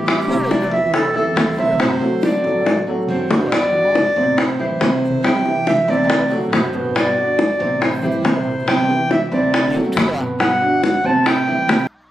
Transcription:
Already playing: A2 E3 E4 G4
0.06 E3 G3 C4 E4, high bongo
0.28 C3 G3 C4 E4 C5, high bongo
0.49 E3 G3 C4 E4 D5, high bongo
0.71 E2 E3 E4 G4 E5
0.93 A4, muted nylon-string guitar stroke, high bongo
1.14 E3 G3 C4 E4 G4 A4, high bongo
1.36 D2 E3 G3 C4 E4, high bongo, low bongo
1.57 C3 G3 C4 E4 C5 E5, high bongo
1.79 C3 D3 A3 C4 F#4 C5, high bongo
2.00 F#3 A3 C4 F#4 A4, high bongo
2.22 D3 A3 C4 F#4 D5, high bongo
2.44 A1 F#3 F#4 A4, high bongo
2.65 muted nylon-string guitar stroke, high bongo
2.87 F#3 A3 C4 F#4 A4
3.08 G1 D3 A3 C4 F#4 C5
3.30 D3 A3 C4 D4 F#4, low bongo
3.52 G3 B3 F#4 D5, high bongo
3.74 D3 D4 F#4
3.95 high bongo
4.16 A1 C3 B3 C4 F#4 C5
4.37 C5, muted nylon-string guitar stroke, high bongo
4.59 E3 G3 C4 E4 G4 C5
4.81 C2 C3 E3 G3 C4 E4 C5, high bongo, low bongo
5.23 C3 E3 G3 B3 C4 E4 C5 G5, high bongo
5.46 E3 E4 G4, high bongo
5.67 E5, high bongo
5.88 D2 C3 E3 G3 B3 C4 E4 C5 D5, high bongo
6.10 muted nylon-string guitar stroke, high bongo
6.30 F#3 A3 C4 F#4 A4, high bongo
6.52 G1 D3 A3 C4 F#4 C5, high bongo, low bongo
6.74 B2 B4
6.95 G3 B3 F#4 D5, high bongo
7.17 D3 D4 F#4
7.39 high bongo
7.59 A1 C3 B3 C4 F#4 C5
7.81 C5, muted nylon-string guitar stroke, high bongo
8.02 E3 G3 C4 E4 G4 C5
8.24 C2 C3 E3 G3 C4 E4 C5, high bongo, low bongo
8.67 C3 E3 G3 B3 C4 E4 C5 G5, high bongo
8.89 E3 E4 G4, high bongo
9.11 E5, high bongo
9.31 D2 C3 E3 G3 B3 C4 E4 C5 D5, high bongo
9.54 muted nylon-string guitar stroke, high bongo
9.74 F#3 A3 C4 F#4 A4, high bongo
9.96 G1 D3 A3 C4 F#4, high bongo, low bongo
10.18 B2 B4
10.39 G3 B3 F#4 F#5, high bongo
10.61 D3 D4 F#4
10.83 F#5, high bongo
11.04 A1 C3 B3 C4 F#4 C5 A5
11.26 G5, muted nylon-string guitar stroke, high bongo
11.47 E3 G3 C4 E4 G4
11.69 C2 C3 E3 G3 C4 E4 C5, high bongo, low bongo

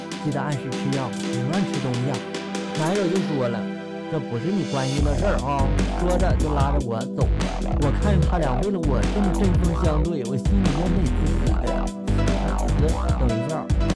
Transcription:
Already playing: G3 E4 B4 G5, riser
0.12 snare, closed hi-hat
0.32 closed hi-hat
0.52 closed hi-hat
0.72 snare, closed hi-hat
0.93 snare, closed hi-hat
1.13 closed hi-hat
1.16 closed hi-hat
1.20 snare, closed hi-hat
1.33 closed hi-hat
1.53 snare, closed hi-hat
1.74 snare, closed hi-hat
1.94 snare, closed hi-hat
2.14 snare, closed hi-hat
2.35 snare, closed hi-hat
2.55 snare, closed hi-hat
2.75 snare, closed hi-hat
2.79 closed hi-hat
2.82 closed hi-hat, shaker
2.95 snare, closed hi-hat
3.16 snare, closed hi-hat, shaker
4.17 reverse cymbal
4.98 E1 G3 B3 E4 B4, kick, closed hi-hat, crash, sub drop
5.18 closed hi-hat
5.39 closed hi-hat
5.59 G1, closed hi-hat
5.79 G1, snare, clap, closed hi-hat
5.99 closed hi-hat
6.10 shaker
6.20 G1, closed hi-hat
6.30 kick
6.40 B1, open hi-hat, shaker
6.60 kick, closed hi-hat
6.80 closed hi-hat
7.01 closed hi-hat
7.21 G1, kick, closed hi-hat
7.41 E1, snare, clap, closed hi-hat
7.62 closed hi-hat
7.72 kick
7.82 G1, closed hi-hat
8.02 D2, open hi-hat
8.22 E1, kick, closed hi-hat
8.43 closed hi-hat
8.63 closed hi-hat
8.83 G1, closed hi-hat
9.03 G1, snare, clap, closed hi-hat
9.24 closed hi-hat
9.34 shaker
9.44 G1, closed hi-hat
9.55 kick
9.64 B1, open hi-hat, shaker
9.85 kick, closed hi-hat
10.05 closed hi-hat
10.25 closed hi-hat
10.45 G1, kick, closed hi-hat
10.66 E1, snare, clap, closed hi-hat
10.86 E1, closed hi-hat
10.96 kick
11.06 closed hi-hat
11.26 open hi-hat
11.47 E1 D5, kick, closed hi-hat
11.67 E4 B4 E5, closed hi-hat
11.87 closed hi-hat
12.07 G1, closed hi-hat
12.18 E4 B4 E5
12.28 G1, snare, clap, closed hi-hat
12.48 closed hi-hat
12.59 shaker
12.68 G1, closed hi-hat
12.79 kick
12.89 B1, open hi-hat, shaker
13.09 kick, closed hi-hat
13.29 E4 B4 E5, closed hi-hat
13.49 closed hi-hat
13.70 G1, kick, closed hi-hat
13.80 E4 B4 E5
13.90 E1, snare, clap, closed hi-hat

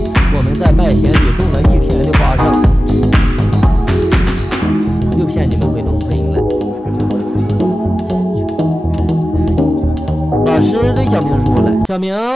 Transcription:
Already playing: A3 E4 F#4 G#4
0.05 F#2, closed hi-hat, tambourine
0.16 F#2, kick, clap, closed hi-hat
0.41 F#1, open hi-hat, tambourine
0.55 closed hi-hat, tambourine
0.65 E2 G#3 D#4 E4 F#4, kick, closed hi-hat, tambourine
0.90 E1, open hi-hat, tambourine
1.04 E1, closed hi-hat, tambourine
1.15 E2, kick, clap, closed hi-hat
1.40 E1, open hi-hat, tambourine
1.54 E1, closed hi-hat, tambourine
1.64 D#2 A#3 C#4 D#4 G4, kick, closed hi-hat, tambourine
1.89 D#1, open hi-hat, tambourine
2.03 D#2, closed hi-hat, tambourine
2.14 D#2, kick, clap, closed hi-hat
2.38 G#1 B3 D#4 F#4 G#4, open hi-hat, tambourine
2.53 closed hi-hat, tambourine
2.64 G#2, kick, closed hi-hat
2.88 G#1, open hi-hat, tambourine
3.03 G#1, closed hi-hat, tambourine
3.13 G#2, kick, clap, closed hi-hat, tambourine
3.28 closed hi-hat
3.38 G#1, open hi-hat, tambourine
3.52 G#1, closed hi-hat, tambourine
3.63 F#2 A3 E4 F#4 G#4, kick, closed hi-hat
3.88 F#1, snare, open hi-hat, tambourine
4.02 F#2, closed hi-hat, tambourine
4.13 F#2, kick, snare, clap, closed hi-hat
4.27 snare, closed hi-hat
4.37 F#1, open hi-hat, tambourine
4.51 snare, closed hi-hat, tambourine
4.62 E2 G#3 D#4 E4 F#4 D#5 G#5, closed hi-hat
4.87 E1
5.01 E1, closed hi-hat
5.12 E2, closed hi-hat
5.37 E1
5.51 E1, closed hi-hat
5.61 D#2 A#3 C#4 D#4 G4 C#5 G5, closed hi-hat
5.86 D#1
6.00 D#2, closed hi-hat
6.11 D#2, closed hi-hat
6.35 G#1 B3 D#4 F#4 G#4 B4 G#5
6.50 closed hi-hat
6.61 G#2, closed hi-hat
6.85 G#1
6.99 G#1, closed hi-hat
7.10 G#2, closed hi-hat
7.35 G#1
7.49 G#1, closed hi-hat
7.59 F#2 A3 E4 F#4 G#4, closed hi-hat
7.85 F#1
7.99 F#2, closed hi-hat
8.10 F#2, closed hi-hat
8.34 F#1
8.49 closed hi-hat
8.58 E2 G#3 D#4 E4 F#4 D#5, closed hi-hat
8.84 E1
8.98 E1, closed hi-hat
9.09 E2, closed hi-hat
9.34 E1
9.48 E1, closed hi-hat
9.57 D#2 A#3 C#4 D#4 G4 C#5 G5, closed hi-hat
9.83 D#1
9.97 D#2, closed hi-hat
10.08 D#2, closed hi-hat
10.32 G#1 B3 D#4 F#4 G#4 B4 G#5
10.47 closed hi-hat
10.57 G#2, closed hi-hat
10.82 G#1
10.96 G#1, closed hi-hat
11.07 G#2, closed hi-hat
11.21 closed hi-hat
11.32 G#1
11.46 G#1, closed hi-hat
11.56 F#2 A3 E4 F#4 G#4, closed hi-hat
11.81 F#1

